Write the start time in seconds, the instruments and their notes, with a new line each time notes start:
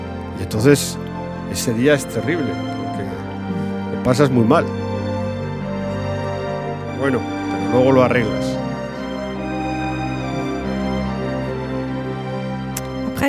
Already playing: double bass section F1, grand piano F2 A3 A#3 C4 A4 C5, harp F2 F3 C4 F4 C5 A5 C6, cello section F2, french horn section G3, viola section C4 F4, violin section A4 C5 G5, flute section A#4
0.11 viola section A#3, harp C4, grand piano C5
0.31 harp A3, grand piano C5
0.52 grand piano F2, harp F2, viola section A3 C4, french horn section A3, violin section F4 C5 A5, flute section C5
0.75 harp C3, grand piano C4
0.96 harp C4, viola section D4, grand piano A4
1.17 harp C5, grand piano C5
1.38 grand piano C4, viola section D#4, harp A4
1.59 grand piano A3, harp C5
1.79 double bass section A1, cello section A2, grand piano A#3, french horn section C4, violin section F4 A4 C6, viola section F4, flute section F5, harp C6
2.02 grand piano C4, harp C5
2.23 grand piano A3, viola section F4, harp A4
2.44 grand piano C4, harp C5
2.65 viola section D4, grand piano A4
2.86 harp A3, grand piano C5
3.06 double bass section G1, grand piano G2, cello section G2, harp G2, french horn section G3, viola section C4, violin section G4 A#4 G5, flute section A#4
3.28 harp G3, grand piano A#3
3.49 harp A#3, viola section A#3, grand piano G4
3.71 grand piano A#3, harp G4
3.92 grand piano G3, viola section A#3, harp A#3
4.13 grand piano A#3, harp A#4
4.33 viola section G3 G4, french horn section A#3, grand piano C4, violin section C5 A5, flute section C5, harp G5
4.56 grand piano A#3, harp A#4
4.76 grand piano G3, viola section D4, harp G4
4.97 harp A#3, grand piano A#3
5.18 harp G3, viola section C4, grand piano G4
5.40 harp D3, grand piano A#3
5.60 grand piano G2, harp G2, french horn section A#3, viola section G4, violin section A#4 A#5, flute section D5
5.82 harp G3, grand piano G3
6.03 harp A#3, grand piano G4
6.24 grand piano A#3, harp G4
6.45 grand piano G3, harp A#3
6.66 grand piano A#3, harp A#4
6.86 viola section A#3 D4, grand piano C4, french horn section D4, violin section G4 A#4 D6, harp G5, flute section G5
7.08 grand piano A#3, harp A#4
7.28 grand piano G3, harp G4
7.49 harp A#3, grand piano A#3
7.70 harp G3, grand piano G4
7.91 harp D3, grand piano A#3
8.11 double bass section C2, grand piano C2, cello section C3, harp C3, viola section G3 C4, french horn section C4, violin section G4 C5 C6, flute section D#5
8.33 harp C4, grand piano C4
8.53 french horn section A#3, harp G4, grand piano G4, flute section D5, violin section A#5
8.75 harp C4, grand piano C4
8.95 grand piano G3, french horn section C4, harp C5, flute section D#5, violin section C6
9.17 grand piano C4, harp G5
9.35 french horn section D#4, harp C5, flute section G5
9.39 grand piano D4, violin section D#6
9.60 grand piano C4
9.81 grand piano G3, harp C5
10.02 grand piano C4, harp G4
10.21 harp C4, french horn section D4, grand piano G4, flute section F5, violin section D6
10.44 harp G3, grand piano C4
10.62 grand piano C2, harp C3, french horn section C4, flute section D#5
10.67 violin section C6
10.86 grand piano G3, harp C4
11.03 french horn section A#3, harp G4, grand piano G4, flute section D5
11.08 violin section A#5
11.27 grand piano C4, harp C4
11.42 french horn section A3
11.48 grand piano G3, flute section C5, harp C5, violin section A5
11.69 grand piano C4, harp G5
11.85 french horn section G3
11.89 grand piano D4, harp C5, flute section C5, violin section G5
12.11 grand piano C4
12.32 grand piano G3, harp C5
12.53 grand piano C4, harp G4
12.71 french horn section C4, harp C4, grand piano G4
12.75 flute section D#5, violin section C6
12.95 harp G3, grand piano C4
13.13 double bass section F1, cello section F2, timpani F2, grand piano F2, harp C3, french horn section A#3, viola section A#3 C4, violin section C5, flute section F5
13.19 violin section A#5